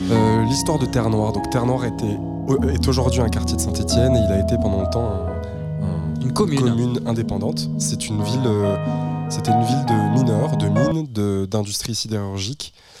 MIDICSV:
0, 0, Header, 1, 2, 480
1, 0, Start_track
1, 0, Key_signature, 5, "minor"
1, 0, Tempo, 808625
1, 91, Time_signature, 6, 3, 24, 8
1, 1534, Tempo, 890208
1, 2494, Tempo, 960000
1, 4414, Tempo, 847458
1, 5950, End_track
2, 0, Start_track
2, 0, Title_t, "Grand piano"
2, 0, Program_c, 0, 0
2, 0, Control_c, 0, 64, 127
2, 0, Note_on_c, 0, 35, 52
2, 0, Note_on_c, 0, 42, 41
2, 0, Note_on_c, 0, 54, 40
2, 0, Note_on_c, 0, 61, 39
2, 0, Note_on_c, 0, 63, 41
2, 0, Note_on_c, 0, 71, 38
2, 0, Note_on_c, 0, 78, 34
2, 0, Note_on_c, 0, 83, 82
2, 0, Note_on_c, 0, 85, 36
2, 0, Note_on_c, 0, 87, 33
2, 0, Note_on_c, 0, 95, 37
2, 72, Note_off_c, 0, 78, 0
2, 77, Note_off_c, 0, 35, 0
2, 81, Note_off_c, 0, 85, 0
2, 89, Note_off_c, 0, 87, 0
2, 93, Note_on_c, 0, 82, 88
2, 97, Note_off_c, 0, 42, 0
2, 97, Note_off_c, 0, 95, 0
2, 98, Note_off_c, 0, 83, 0
2, 100, Control_c, 0, 64, 0
2, 102, Note_on_c, 0, 37, 54
2, 104, Note_off_c, 0, 54, 0
2, 106, Note_off_c, 0, 61, 0
2, 107, Note_off_c, 0, 63, 0
2, 107, Note_off_c, 0, 71, 0
2, 205, Control_c, 0, 64, 127
2, 226, Note_on_c, 0, 44, 40
2, 343, Note_on_c, 0, 52, 40
2, 408, Note_off_c, 0, 44, 0
2, 465, Note_on_c, 0, 61, 42
2, 527, Note_off_c, 0, 52, 0
2, 583, Note_on_c, 0, 64, 41
2, 647, Note_off_c, 0, 61, 0
2, 703, Note_on_c, 0, 68, 40
2, 765, Note_off_c, 0, 64, 0
2, 805, Note_off_c, 0, 82, 0
2, 811, Note_on_c, 0, 80, 68
2, 818, Note_on_c, 0, 64, 41
2, 883, Note_off_c, 0, 68, 0
2, 941, Note_on_c, 0, 61, 39
2, 999, Note_off_c, 0, 64, 0
2, 1043, Note_off_c, 0, 80, 0
2, 1050, Note_on_c, 0, 52, 40
2, 1120, Note_off_c, 0, 61, 0
2, 1162, Note_on_c, 0, 44, 42
2, 1237, Note_off_c, 0, 52, 0
2, 1275, Note_on_c, 0, 52, 43
2, 1358, Note_off_c, 0, 44, 0
2, 1407, Note_on_c, 0, 44, 39
2, 1480, Note_off_c, 0, 52, 0
2, 1516, Note_off_c, 0, 37, 0
2, 1531, Note_on_c, 0, 40, 57
2, 1535, Note_off_c, 0, 44, 0
2, 1545, Control_c, 0, 64, 0
2, 1640, Control_c, 0, 64, 127
2, 1648, Note_on_c, 0, 47, 39
2, 1760, Note_on_c, 0, 73, 64
2, 1769, Note_on_c, 0, 54, 36
2, 1843, Note_off_c, 0, 47, 0
2, 1882, Note_on_c, 0, 59, 39
2, 1964, Note_off_c, 0, 54, 0
2, 2004, Note_on_c, 0, 64, 38
2, 2081, Note_off_c, 0, 59, 0
2, 2131, Note_on_c, 0, 68, 39
2, 2202, Note_off_c, 0, 64, 0
2, 2232, Note_off_c, 0, 40, 0
2, 2245, Note_on_c, 0, 76, 72
2, 2248, Note_off_c, 0, 73, 0
2, 2251, Note_on_c, 0, 40, 48
2, 2253, Note_off_c, 0, 68, 0
2, 2265, Control_c, 0, 64, 0
2, 2357, Note_on_c, 0, 47, 34
2, 2376, Control_c, 0, 64, 127
2, 2482, Note_on_c, 0, 56, 38
2, 2555, Note_off_c, 0, 47, 0
2, 2602, Note_on_c, 0, 59, 35
2, 2672, Note_off_c, 0, 56, 0
2, 2710, Note_on_c, 0, 75, 65
2, 2714, Note_on_c, 0, 63, 41
2, 2720, Note_off_c, 0, 76, 0
2, 2793, Note_off_c, 0, 59, 0
2, 2840, Note_on_c, 0, 68, 37
2, 2911, Note_off_c, 0, 63, 0
2, 2944, Note_off_c, 0, 40, 0
2, 2949, Note_on_c, 0, 71, 63
2, 2958, Note_off_c, 0, 75, 0
2, 2960, Note_on_c, 0, 44, 43
2, 2964, Note_off_c, 0, 68, 0
2, 2976, Control_c, 0, 64, 0
2, 3081, Note_on_c, 0, 51, 36
2, 3084, Control_c, 0, 64, 127
2, 3204, Note_on_c, 0, 56, 36
2, 3281, Note_off_c, 0, 51, 0
2, 3319, Note_on_c, 0, 58, 34
2, 3403, Note_off_c, 0, 56, 0
2, 3452, Note_on_c, 0, 63, 33
2, 3521, Note_off_c, 0, 58, 0
2, 3567, Note_on_c, 0, 68, 33
2, 3646, Note_off_c, 0, 63, 0
2, 3696, Note_on_c, 0, 63, 34
2, 3762, Note_off_c, 0, 68, 0
2, 3808, Note_on_c, 0, 58, 32
2, 3886, Note_off_c, 0, 63, 0
2, 3929, Note_on_c, 0, 56, 33
2, 4004, Note_off_c, 0, 58, 0
2, 4042, Note_on_c, 0, 51, 32
2, 4128, Note_off_c, 0, 56, 0
2, 4172, Note_off_c, 0, 71, 0
2, 4174, Note_on_c, 0, 56, 34
2, 4246, Note_off_c, 0, 51, 0
2, 4293, Note_on_c, 0, 51, 30
2, 4366, Note_off_c, 0, 56, 0
2, 4390, Note_off_c, 0, 44, 0
2, 4406, Note_on_c, 0, 44, 54
2, 4409, Note_off_c, 0, 51, 0
2, 4425, Control_c, 0, 64, 0
2, 4523, Control_c, 0, 64, 127
2, 4535, Note_on_c, 0, 56, 40
2, 4656, Note_on_c, 0, 75, 68
2, 4666, Note_on_c, 0, 51, 38
2, 4732, Note_off_c, 0, 56, 0
2, 4786, Note_on_c, 0, 59, 36
2, 4858, Note_off_c, 0, 51, 0
2, 4902, Note_on_c, 0, 63, 42
2, 4978, Note_off_c, 0, 59, 0
2, 5016, Note_on_c, 0, 70, 38
2, 5096, Note_off_c, 0, 63, 0
2, 5132, Note_on_c, 0, 78, 78
2, 5142, Note_off_c, 0, 75, 0
2, 5143, Note_on_c, 0, 63, 43
2, 5211, Note_off_c, 0, 70, 0
2, 5254, Note_on_c, 0, 59, 39
2, 5332, Note_off_c, 0, 63, 0
2, 5359, Note_on_c, 0, 80, 72
2, 5369, Note_on_c, 0, 51, 42
2, 5374, Note_off_c, 0, 78, 0
2, 5446, Note_off_c, 0, 59, 0
2, 5499, Note_on_c, 0, 56, 43
2, 5563, Note_off_c, 0, 51, 0
2, 5629, Note_on_c, 0, 51, 38
2, 5687, Note_off_c, 0, 56, 0
2, 5731, Note_on_c, 0, 56, 37
2, 5812, Note_off_c, 0, 51, 0
2, 5827, Note_off_c, 0, 44, 0
2, 5843, Note_off_c, 0, 80, 0
2, 5852, Note_off_c, 0, 56, 0
2, 5860, Note_on_c, 0, 73, 72
2, 5863, Control_c, 0, 64, 0
2, 5868, Note_on_c, 0, 39, 54
2, 5950, Note_off_c, 0, 39, 0
2, 5950, Note_off_c, 0, 73, 0
2, 5950, End_track
0, 0, End_of_file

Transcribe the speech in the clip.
Euh, L'histoire de Terre Noire. Donc Terre Noire était, est aujourd'hui un quartier de Saint-Étienne et il a été pendant longtemps un- un- Une commune. indépendante. C'est une ville, euh, c'était une ville de mineurs, de mines, de- d'industrie sidérurgique.